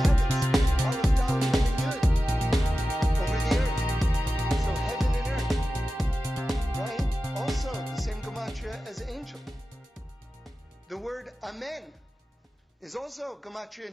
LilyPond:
<<
  \new Staff \with { instrumentName = "String section" } { \time 4/4 \key ees \mixolydian \tempo 4 = 121 << { <c' g'>1 | <ees ees' bes''>1~ | <ees ees' bes''>1 | f''1~ |
f''1 | <ees ees' g' bes''>1~ | <ees ees' g' bes''>1 | } \\ { f'1 | bes'1 | c''1~ | c''1 |
bes'1~ | bes'1~ | bes'1 | } >> }
  \new Staff \with { instrumentName = "Picked electric bass" } { \clef bass \time 4/4 \key ees \mixolydian c,16 r16 c16 c16 c,8 c16 r16 c,16 r16 c8 c,16 r16 c16 r16 | ees,16 r16 bes,,16 bes,,16 ees,8 bes,,16 r16 ees,16 r16 bes,,8 ees,16 r16 bes,,8 | ees,16 r16 bes,,16 bes,,16 ees,8 bes,,16 r16 ees,16 r16 bes,,8 ees,16 r16 bes,,16 r16 | c,16 r16 c16 c16 c,8 c16 r16 c,16 r16 c8 c,16 r16 c8 |
c,16 r16 c16 c16 c,8 c16 r16 c,16 r16 c8 c,16 r16 c16 r16 | ees,16 r16 bes,,16 bes,,16 r8 bes,,16 r16 ees,16 r16 bes,,8 ees,16 r16 bes,,8 | ees,16 r16 bes,,16 bes,,16 ees,8 bes,,16 r16 ees,16 r16 bes,,8 ees,16 r16 bes,,16 r16 | }
  \new DrumStaff \with { instrumentName = "Drums" } \drummode { \time 4/4 <hh bd>16 hh16 hh16 hh16 <hh bd sn>16 hh16 hh16 hh16 <hh bd>16 hh16 hh16 <hh sn>16 <hh bd sn>16 hh16 hh16 hh16 | <hh bd>16 hh16 hh16 hh16 <hh bd sn>16 hh16 hh16 hh16 <hh bd>16 hh16 hh16 hh16 <hh bd sn>16 hh16 hh16 hh16 | <hh bd>16 hh16 hh16 hh16 <hh bd sn>16 hh16 hh16 hh16 <hh bd>16 hh16 hh16 <hh sn>16 <hh bd sn>16 hh16 hh16 hh16 | <hh bd>16 hh16 hh16 hh16 <hh bd sn>16 hh16 hh16 hh16 <hh bd>16 hh16 hh16 hh16 <hh bd sn>16 hh16 hh16 hh16 |
<hh bd>16 hh16 hh16 hh16 <hh bd sn>16 hh16 hh16 hh16 <hh bd>16 hh16 hh16 <hh sn>16 <hh bd sn>16 hh16 hh16 hh16 | <hh bd>16 hh16 hh16 hh16 <hh bd sn>16 hh16 hh16 hh16 <hh bd>16 hh16 hh16 hh16 <hh bd sn>16 hh16 hh16 hh16 | <hh bd>16 hh16 hh16 hh16 <hh bd sn>16 hh16 hh16 hh16 <hh bd>16 hh16 hh16 <hh sn>16 <hh bd sn>16 hh16 hh16 hh16 | }
>>